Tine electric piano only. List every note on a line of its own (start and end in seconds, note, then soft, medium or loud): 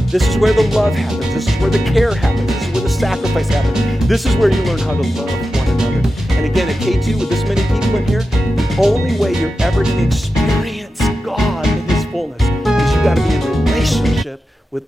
0.21 0.45 B3 medium
0.21 0.45 C#4 medium
0.21 0.46 F#4 medium
0.21 0.46 A#4 medium
0.71 0.89 B3 medium
0.71 0.90 C#4 medium
0.71 0.90 F#4 medium
0.71 0.90 A#4 medium
1.10 1.34 B3 medium
1.10 1.34 C#4 medium
1.10 1.35 F#4 medium
1.10 1.35 A#4 medium
1.60 1.91 B3 medium
1.60 1.91 C#4 medium
1.60 1.91 F#4 medium
1.60 1.92 A#4 loud
2.23 2.48 B3 medium
2.23 2.48 C#4 medium
2.23 2.48 F#4 medium
2.23 2.49 A#4 medium
2.74 2.93 B3 medium
2.74 2.93 C#4 medium
2.74 2.93 F#4 medium
2.74 2.93 A#4 medium
3.11 3.37 B3 medium
3.11 3.37 C#4 medium
3.11 3.37 F#4 medium
3.11 3.37 A#4 medium
3.63 3.94 B3 medium
3.63 3.94 C#4 medium
3.63 3.94 F#4 medium
3.63 3.95 A#4 medium
4.25 4.51 B3 medium
4.25 4.51 C#4 medium
4.25 4.51 F#4 medium
4.25 4.52 A#4 medium
4.77 4.96 B3 medium
4.77 4.96 C#4 medium
4.77 4.96 F#4 medium
4.77 4.97 A#4 medium
5.14 5.40 B3 medium
5.14 5.40 C#4 medium
5.14 5.41 F#4 medium
5.14 5.41 A#4 medium
5.66 5.97 B3 medium
5.66 5.97 C#4 medium
5.66 5.97 F#4 medium
5.66 5.97 A#4 medium
6.29 6.54 B3 medium
6.29 6.54 C#4 medium
6.29 6.55 F#4 medium
6.29 6.55 A#4 medium
6.80 6.99 B3 medium
6.80 7.00 C#4 medium
6.80 7.00 F#4 medium
6.80 7.00 A#4 medium
7.19 7.44 B3 medium
7.19 7.44 C#4 medium
7.19 7.44 F#4 medium
7.19 7.45 A#4 medium
7.70 8.01 B3 medium
7.70 8.01 C#4 medium
7.70 8.01 F#4 medium
7.70 8.01 A#4 loud
8.32 8.58 B3 medium
8.32 8.58 C#4 medium
8.32 8.58 F#4 medium
8.32 8.59 A#4 medium
8.82 9.02 B3 medium
8.82 9.03 C#4 medium
8.82 9.03 F#4 medium
8.82 9.03 A#4 medium
9.21 9.47 B3 medium
9.21 9.47 C#4 medium
9.21 9.48 F#4 medium
9.21 9.48 A#4 medium
9.74 10.04 B3 medium
9.74 10.05 C#4 medium
9.74 10.05 F#4 medium
9.74 10.05 A#4 medium
10.38 10.46 D#4 medium
10.38 10.46 F#4 medium
10.38 10.46 G#4 medium
10.51 10.58 D#4 medium
10.51 10.58 F#4 medium
10.51 10.58 G#4 medium
11.02 11.10 D#4 medium
11.02 11.10 F#4 medium
11.02 11.10 G#4 medium
11.40 11.48 D#4 medium
11.40 11.47 F#4 medium
11.40 11.48 G#4 loud
11.65 11.73 D#4 medium
11.65 11.73 F#4 medium
11.65 11.73 G#4 medium
11.90 11.98 D#4 medium
11.90 11.98 F#4 medium
11.90 11.98 G#4 medium
12.40 12.65 B3 medium
12.40 12.65 C#4 medium
12.40 12.65 F#4 medium
12.40 12.65 A#4 medium
12.91 13.15 B3 medium
12.91 13.16 C#4 medium
12.91 13.16 F#4 medium
12.91 13.16 A#4 medium
13.41 13.66 B3 medium
13.41 13.66 C#4 medium
13.41 13.66 F#4 medium
13.41 13.66 G#4 loud
13.91 14.16 B3 medium
13.91 14.16 C#4 medium
13.91 14.17 F#4 medium
13.91 14.17 A#4 medium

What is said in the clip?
This is where the love happens. This is where the care happens. This is where the sacrifice happens. This is where you learn how to love one another. And again, at K2, with this many people in here, the only way you're ever going to experience God in His fullness is you got to be in relationship with